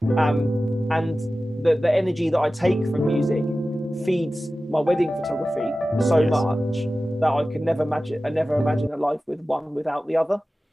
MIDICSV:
0, 0, Header, 1, 2, 480
1, 0, Start_track
1, 0, Key_signature, 0, "minor"
1, 0, Tempo, 740741
1, 29, Time_signature, 4, 2, 24, 8
1, 5752, End_track
2, 0, Start_track
2, 0, Title_t, "Tine electric piano"
2, 0, Program_c, 0, 4
2, 11, Note_on_c, 0, 45, 72
2, 23, Note_on_c, 0, 57, 60
2, 40, Note_on_c, 0, 60, 62
2, 54, Note_on_c, 0, 67, 64
2, 66, Note_on_c, 0, 71, 74
2, 158, Control_c, 0, 64, 127
2, 1674, Note_off_c, 0, 45, 0
2, 1680, Note_off_c, 0, 57, 0
2, 1688, Note_off_c, 0, 60, 0
2, 1695, Note_off_c, 0, 67, 0
2, 1701, Note_off_c, 0, 71, 0
2, 1706, Note_on_c, 0, 45, 51
2, 1713, Note_on_c, 0, 57, 56
2, 1721, Note_on_c, 0, 60, 48
2, 1726, Note_on_c, 0, 67, 60
2, 1734, Note_on_c, 0, 69, 57
2, 1933, Note_on_c, 0, 50, 80
2, 1938, Note_off_c, 0, 57, 0
2, 1946, Note_on_c, 0, 57, 70
2, 1947, Note_off_c, 0, 45, 0
2, 1955, Note_off_c, 0, 60, 0
2, 1956, Control_c, 0, 64, 0
2, 1957, Note_off_c, 0, 67, 0
2, 1961, Note_off_c, 0, 69, 0
2, 1962, Note_on_c, 0, 64, 65
2, 1975, Note_on_c, 0, 65, 68
2, 1990, Note_on_c, 0, 72, 76
2, 2074, Control_c, 0, 64, 127
2, 3154, Note_on_c, 0, 79, 72
2, 3282, Note_off_c, 0, 79, 0
2, 3294, Note_on_c, 0, 74, 57
2, 3384, Note_off_c, 0, 74, 0
2, 3393, Note_on_c, 0, 76, 77
2, 3532, Note_on_c, 0, 74, 61
2, 3614, Note_off_c, 0, 76, 0
2, 3625, Note_off_c, 0, 74, 0
2, 3630, Note_on_c, 0, 76, 62
2, 3631, Note_on_c, 0, 77, 66
2, 3763, Note_off_c, 0, 77, 0
2, 3764, Note_on_c, 0, 74, 72
2, 3835, Note_off_c, 0, 50, 0
2, 3838, Note_on_c, 0, 45, 70
2, 3841, Note_off_c, 0, 57, 0
2, 3850, Note_off_c, 0, 64, 0
2, 3852, Note_off_c, 0, 76, 0
2, 3852, Note_on_c, 0, 57, 65
2, 3856, Note_off_c, 0, 65, 0
2, 3863, Note_off_c, 0, 72, 0
2, 3867, Note_on_c, 0, 59, 53
2, 3876, Control_c, 0, 64, 0
2, 3879, Note_on_c, 0, 67, 73
2, 3892, Note_on_c, 0, 71, 89
2, 3906, Note_on_c, 0, 60, 64
2, 3917, Note_off_c, 0, 59, 0
2, 3995, Note_off_c, 0, 74, 0
2, 4003, Control_c, 0, 64, 127
2, 5507, Note_off_c, 0, 45, 0
2, 5514, Note_off_c, 0, 57, 0
2, 5528, Note_off_c, 0, 67, 0
2, 5534, Note_off_c, 0, 71, 0
2, 5541, Note_off_c, 0, 60, 0
2, 5547, Note_on_c, 0, 45, 56
2, 5552, Note_on_c, 0, 57, 52
2, 5560, Note_on_c, 0, 60, 50
2, 5564, Note_on_c, 0, 67, 52
2, 5574, Note_on_c, 0, 74, 67
2, 5752, Note_off_c, 0, 45, 0
2, 5752, Note_off_c, 0, 57, 0
2, 5752, Note_off_c, 0, 60, 0
2, 5752, Note_off_c, 0, 67, 0
2, 5752, Note_off_c, 0, 74, 0
2, 5752, End_track
0, 0, End_of_file